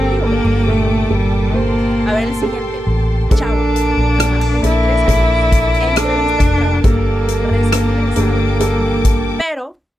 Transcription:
0.00 0.40 G1 medium
0.00 1.07 G2 medium
0.00 0.62 A#3 medium
0.00 0.19 C4 medium
0.00 0.62 G4 medium
0.00 0.62 A4 loud
0.00 3.28 A4 medium
0.00 3.27 G5 medium
0.00 3.28 A5 medium
0.00 1.53 D6 medium
0.23 0.69 A#3 medium
0.44 1.07 G1 medium
0.66 1.08 A#2 soft
0.66 1.15 A3 medium
0.66 1.08 G4 soft
0.66 1.08 A4 medium
1.10 2.83 G1 medium
1.10 1.58 G3 medium
1.10 1.52 A#3 medium
1.10 1.52 G4 soft
1.10 1.52 A4 medium
1.54 2.38 A#3 medium
1.54 2.44 A#3 medium
1.54 2.38 G4 medium
1.54 2.38 C5 medium
1.54 3.29 C6 medium
2.42 3.26 A#3 medium
2.42 3.26 G4 medium
2.42 3.27 A4 medium
2.87 3.28 A1 medium
3.31 3.93 A#1 medium
3.31 6.84 A#2 medium
3.31 4.60 A#2 medium
3.31 9.41 A#3 medium
3.31 4.15 A#3 medium
3.31 4.15 D4 medium
3.31 4.60 D4 medium
3.31 4.15 A4 loud
3.31 6.80 D5 medium
3.31 9.41 A5 medium
3.31 6.80 D6 medium
3.31 kick loud
3.31 closed hi-hat medium
3.76 5.95 A#3 medium
3.76 closed hi-hat medium
3.97 4.59 A#1 medium
4.19 4.61 A#3 medium
4.19 4.61 D4 medium
4.19 4.41 G4 medium
4.19 4.61 A4 medium
4.19 cross-stick loud
4.19 closed hi-hat medium
4.41 5.51 A4 soft
4.63 5.04 A#1 medium
4.63 5.05 A#3 medium
4.63 5.05 D4 soft
4.63 6.40 D4 medium
4.63 5.98 E4 medium
4.63 5.05 A4 medium
4.63 closed hi-hat medium
5.07 6.36 A#1 medium
5.07 6.93 F3 medium
5.07 5.91 A#3 medium
5.07 5.91 D4 medium
5.07 5.91 A4 medium
5.07 kick medium
5.07 closed hi-hat medium
5.52 7.31 A4 medium
5.52 kick medium
5.52 closed hi-hat medium
5.74 closed hi-hat soft
5.96 7.28 A#3 soft
5.96 6.80 A#3 medium
5.96 6.84 D4 loud
5.96 6.80 D4 medium
5.96 6.80 A4 medium
5.96 cross-stick medium
5.96 closed hi-hat medium
6.40 6.81 F1 medium
6.40 8.16 D4 medium
6.40 kick medium
6.40 closed hi-hat medium
6.84 7.46 G1 medium
6.84 9.41 G2 medium
6.84 8.12 G2 medium
6.84 7.68 A#3 medium
6.84 9.41 A#3 medium
6.84 7.68 G4 medium
6.84 7.68 A4 medium
6.84 9.41 G5 medium
6.84 9.41 D6 medium
6.84 kick loud
6.84 closed hi-hat medium
7.28 9.41 A#3 medium
7.28 closed hi-hat medium
7.51 8.13 G1 medium
7.72 8.14 A#3 medium
7.72 8.14 G4 soft
7.72 9.04 A4 medium
7.72 8.14 A#4 medium
7.72 cross-stick loud
7.72 closed hi-hat loud
8.16 9.41 G1 medium
8.16 8.58 A#3 medium
8.16 9.41 D4 medium
8.16 8.58 G4 medium
8.16 8.58 A4 medium
8.16 closed hi-hat medium
8.60 9.41 G3 medium
8.60 9.41 A#3 medium
8.60 9.41 G4 medium
8.60 9.41 A4 medium
8.60 closed hi-hat medium
9.04 9.41 A4 medium
9.04 kick medium
9.04 closed hi-hat medium

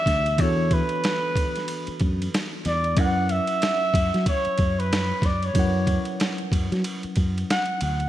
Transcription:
0.00 0.34 E3 medium
0.00 0.35 B3 medium
0.00 0.36 D4 medium
0.00 0.36 F#4 medium
0.00 0.37 G4 medium
0.00 0.42 E5 loud
0.06 0.39 D2 medium
0.06 kick medium
0.06 snare soft
0.06 ride medium
0.26 ride soft
0.37 0.81 E2 loud
0.37 2.92 E3 medium
0.37 2.93 B3 medium
0.37 2.94 D4 medium
0.37 0.75 C#5 loud
0.37 kick loud
0.37 ride medium
0.42 2.94 F#4 medium
0.42 2.95 A4 medium
0.71 2.01 B4 loud
0.71 kick loud
0.71 ride medium
0.89 ride soft
1.04 snare loud
1.04 ride medium
1.36 kick loud
1.36 ride medium
1.56 snare soft
1.56 ride soft
1.68 ride medium
1.87 muted fingered electric bass stroke soft
1.87 ride soft
2.00 2.27 F#2 loud
2.00 kick medium
2.00 ride medium
2.22 ride soft
2.34 snare loud
2.34 ride medium
2.65 2.97 E2 medium
2.65 3.01 D5 loud
2.65 snare soft
2.65 ride medium
2.84 ride soft
2.95 3.39 F#2 loud
2.95 5.50 F#3 medium
2.95 5.51 C#4 medium
2.95 5.52 E4 medium
2.95 3.32 F#5 loud
2.95 kick loud
2.95 ride medium
2.99 3.06 A#4 medium
2.99 5.53 F#5 medium
3.06 5.56 B4 medium
3.29 4.27 E5 loud
3.29 ride medium
3.47 ride soft
3.62 snare loud
3.62 ride medium
3.94 4.10 F#2 loud
3.94 kick loud
3.94 ride medium
4.14 4.24 F#3 loud
4.14 snare soft
4.14 ride soft
4.26 4.81 C#5 loud
4.26 kick medium
4.26 ride medium
4.45 muted fingered electric bass stroke soft
4.45 ride soft
4.58 5.11 F#2 medium
4.58 kick medium
4.58 ride medium
4.80 5.27 B4 medium
4.80 ride soft
4.93 snare loud
4.93 ride medium
5.22 5.49 F#2 loud
5.22 5.46 D5 medium
5.22 kick loud
5.22 snare soft
5.22 ride medium
5.43 6.08 C#5 loud
5.43 ride soft
5.54 5.97 F#2 loud
5.54 8.08 F#3 medium
5.54 8.08 C#4 medium
5.54 8.08 E4 medium
5.54 kick loud
5.54 ride medium
5.58 5.64 A#4 soft
5.58 8.08 F#5 medium
5.64 8.08 B4 medium
5.87 kick medium
5.87 ride medium
6.05 ride soft
6.20 snare loud
6.20 ride medium
6.38 ride soft
6.52 6.68 F#2 medium
6.52 kick medium
6.52 ride medium
6.72 6.82 F#3 loud
6.72 snare soft
6.72 ride soft
6.84 ride medium
7.03 muted fingered electric bass stroke soft
7.03 ride soft
7.16 7.43 F#2 loud
7.16 kick medium
7.16 ride medium
7.38 ride soft
7.50 7.80 F#5 loud
7.50 snare loud
7.50 ride medium
7.66 ride soft
7.81 8.08 D2 medium
7.81 8.08 F#5 medium
7.81 ride medium
8.00 ride soft

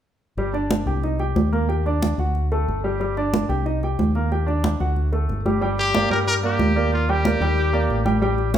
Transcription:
0.37 0.83 G1 medium
0.37 0.52 G3 medium
0.37 0.51 G4 medium
0.37 high conga soft
0.53 0.81 D4 medium
0.53 0.81 D5 medium
0.53 high conga soft
0.71 high conga medium
0.86 1.32 C2 loud
0.86 1.00 G4 medium
0.86 1.01 G5 medium
0.86 high conga soft
1.03 1.17 D#4 medium
1.03 1.17 D#5 medium
1.03 high conga soft
1.19 1.47 G4 medium
1.19 1.47 G5 medium
1.19 high conga soft
1.35 2.12 D#2 medium
1.35 high conga medium
1.52 1.66 A#3 medium
1.52 1.66 A#4 medium
1.52 high conga soft
1.69 1.82 G4 medium
1.69 1.82 G5 medium
1.69 high conga soft
1.86 2.13 D4 medium
1.86 2.13 D5 medium
1.86 high conga soft
2.03 high conga medium
2.18 2.64 D2 medium
2.18 2.46 F#4 medium
2.18 2.46 F#5 medium
2.18 high conga soft
2.35 high conga soft
2.52 2.78 A3 medium
2.52 2.79 A4 medium
2.52 high conga soft
2.68 3.44 G1 medium
2.68 high conga soft
2.84 2.97 G3 medium
2.84 2.98 G4 medium
3.00 3.14 G3 medium
3.00 3.14 G4 medium
3.00 high conga soft
3.17 3.44 D4 medium
3.17 3.44 D5 medium
3.17 high conga soft
3.34 high conga medium
3.49 3.95 C2 loud
3.49 3.63 G4 medium
3.49 3.63 G5 medium
3.49 high conga soft
3.66 3.79 D#4 medium
3.66 3.79 D#5 medium
3.66 high conga soft
3.83 4.10 G4 medium
3.83 4.10 G5 medium
3.83 high conga soft
3.99 4.75 D#2 medium
3.99 high conga medium
4.15 4.28 A#3 medium
4.15 4.29 A#4 medium
4.15 high conga soft
4.32 4.45 G4 medium
4.32 4.45 G5 medium
4.32 high conga soft
4.47 4.74 D4 medium
4.47 4.74 D5 medium
4.47 high conga soft
4.64 high conga medium
4.80 5.26 D2 medium
4.80 5.07 F#4 medium
4.80 5.07 F#5 medium
4.80 high conga soft
4.96 high conga soft
5.12 5.39 A3 medium
5.12 5.40 A4 medium
5.12 high conga soft
5.29 6.05 G1 medium
5.29 high conga soft
5.45 5.59 G3 medium
5.45 5.59 G4 medium
5.45 high conga medium
5.61 5.88 G3 medium
5.61 5.88 G4 medium
5.61 5.89 G5 medium
5.61 high conga soft
5.78 6.09 G4 loud
5.78 high conga soft
5.94 6.07 A#3 medium
5.94 6.08 A#4 medium
5.94 6.08 D5 medium
5.94 high conga medium
6.10 6.56 G2 loud
6.10 6.37 G3 medium
6.10 6.37 G4 medium
6.10 6.18 A#4 medium
6.10 6.37 G5 medium
6.10 high conga soft
6.27 6.35 A#4 loud
6.27 high conga soft
6.43 6.70 A#3 medium
6.43 6.90 G4 medium
6.43 6.70 A#4 medium
6.43 6.70 D5 medium
6.43 high conga soft
6.59 7.35 D#2 medium
6.59 high conga medium
6.76 7.03 A#3 medium
6.76 7.03 A#4 medium
6.76 7.03 D5 medium
6.76 high conga soft
6.92 7.12 F4 medium
6.92 high conga soft
7.09 7.22 G3 medium
7.09 7.22 G4 medium
7.09 8.07 G4 medium
7.09 7.22 G5 medium
7.09 high conga soft
7.25 7.38 A#3 medium
7.25 7.39 A#4 medium
7.25 7.39 D5 medium
7.25 high conga medium
7.40 7.86 D#2 loud
7.40 7.68 G3 medium
7.40 7.68 G4 medium
7.40 7.68 G5 medium
7.40 high conga soft
7.58 high conga soft
7.73 8.00 A#3 medium
7.73 8.00 A#4 medium
7.73 8.00 D5 medium
7.73 high conga soft
7.89 8.58 A1 medium
7.89 high conga soft
8.05 8.19 G3 medium
8.05 8.19 G4 medium
8.05 8.19 G5 medium
8.05 high conga medium
8.22 8.48 G3 medium
8.22 8.49 G4 medium
8.22 8.49 G5 medium
8.22 high conga soft
8.38 high conga soft
8.54 8.58 C#4 medium
8.54 high conga medium

